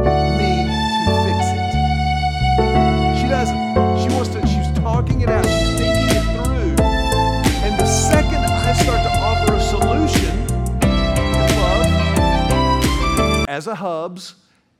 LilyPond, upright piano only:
<<
  \new Staff \with { instrumentName = "Upright piano" } { \time 4/4 \key d \mixolydian \tempo 4 = 89 <a fis' d''>4~ <a fis' d''>16 r16 <a fis' d''>4.~ <a fis' d''>16 r8 <a fis' a'>16 | <a fis' e''>4~ <a fis' e''>16 r16 <a fis' c''>4.~ <a fis' c''>16 r8 <a fis' e''>16 | <c' a' e''>4.~ <c' a' e''>16 r16 <c' a' e''>8 <c' a' c''>4 <a g' f''>8~ | <a g' f''>4~ <a g' f''>16 r8. <a g' f''>8 <a g' f''>4~ <a g' f''>16 r16 |
<c' e' d''>4.~ <c' e' d''>16 r16 <c' e' d''>8 <c' e' c''>4 <a e' d''>8 | }
  \new Staff \with { instrumentName = "Upright piano" } { \clef bass \time 4/4 \key d \mixolydian a,4. r2 r8 | a,4. r2 r8 | <a, e>4. r2 c8~ | c4 r2. |
g,4. r2 a,8 | }
>>